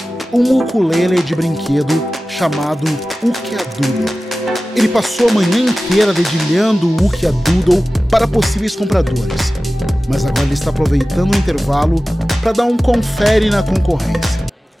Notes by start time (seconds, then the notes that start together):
Already playing: G3 E4 G4 B4 E5 G5 A5 B5, riser
0.21 kick, clap, closed hi-hat
0.36 closed hi-hat
0.45 open hi-hat
0.60 B3 E4 G4
0.69 kick, closed hi-hat
0.94 B3 E4 G4, clap, open hi-hat
1.08 closed hi-hat
1.18 E5, kick, clap, closed hi-hat
1.33 cross-stick, closed hi-hat
1.42 open hi-hat
1.57 closed hi-hat
1.66 kick, closed hi-hat
1.81 closed hi-hat
1.90 B3 E4 G4, clap, open hi-hat
2.14 kick, clap, closed hi-hat
2.29 closed hi-hat
2.39 open hi-hat
2.54 clap
2.63 kick, closed hi-hat
2.87 clap, open hi-hat
3.02 closed hi-hat
3.11 A3 F#4 C5, kick, clap, closed hi-hat
3.26 closed hi-hat
3.35 clap, open hi-hat
3.50 closed hi-hat
3.60 kick, clap, closed hi-hat
3.75 closed hi-hat
3.84 clap, open hi-hat
4.08 kick, clap, closed hi-hat
4.23 closed hi-hat
4.32 clap, open hi-hat
4.47 C4 F#4 A4
4.57 kick, clap, closed hi-hat
4.81 clap, open hi-hat
4.86 A5
4.96 closed hi-hat
5.05 E4, kick, clap, closed hi-hat
5.20 clap, closed hi-hat
5.29 clap, open hi-hat
5.44 clap, closed hi-hat
5.53 kick, clap, closed hi-hat
5.68 clap, closed hi-hat
5.78 clap, open hi-hat
5.93 clap, open hi-hat
6.02 kick, clap, closed hi-hat
6.17 clap, closed hi-hat
6.26 clap, open hi-hat
6.41 clap
6.98 E1 G3 E4 G4 B4, kick, closed hi-hat, crash
7.13 cross-stick, closed hi-hat
7.23 open hi-hat
7.47 E1, kick, clap, closed hi-hat
7.62 E1, closed hi-hat
7.71 E1, open hi-hat
7.86 closed hi-hat
7.95 kick, closed hi-hat
8.10 closed hi-hat
8.19 G1, open hi-hat
8.34 closed hi-hat
8.43 kick, clap, closed hi-hat
8.58 closed hi-hat
8.68 open hi-hat
8.74 G5
8.83 closed hi-hat
8.92 kick, closed hi-hat
9.07 E1, cross-stick, closed hi-hat
9.16 open hi-hat
9.31 E1, clap
9.40 kick, clap, closed hi-hat
9.55 E1, closed hi-hat
9.65 open hi-hat
9.79 closed hi-hat
9.89 E1, kick, closed hi-hat
10.04 closed hi-hat
10.13 open hi-hat
10.28 E1, closed hi-hat
10.37 G1, kick, clap, closed hi-hat
10.52 closed hi-hat
10.61 E1, open hi-hat
10.76 closed hi-hat
10.86 F#1 A3 F#4 C5, kick, closed hi-hat
11.01 cross-stick, closed hi-hat
11.10 open hi-hat
11.29 A5
11.34 F#1, kick, clap, closed hi-hat
11.49 F#1, closed hi-hat
11.58 F#1, open hi-hat
11.73 closed hi-hat
11.82 kick, closed hi-hat
11.97 closed hi-hat
12.06 A1, open hi-hat
12.13 E5
12.21 closed hi-hat
12.30 kick, clap, closed hi-hat
12.45 closed hi-hat
12.55 open hi-hat
12.70 closed hi-hat
12.79 B4, kick, closed hi-hat
12.94 F#1, cross-stick, closed hi-hat
13.03 open hi-hat
13.18 F#1, clap
13.27 kick, clap, closed hi-hat
13.42 F#1, closed hi-hat
13.51 open hi-hat
13.66 closed hi-hat
13.76 F#1, kick, closed hi-hat
13.91 closed hi-hat
14.00 A1, open hi-hat
14.15 cross-stick, closed hi-hat
14.24 kick, clap, closed hi-hat
14.39 E1, closed hi-hat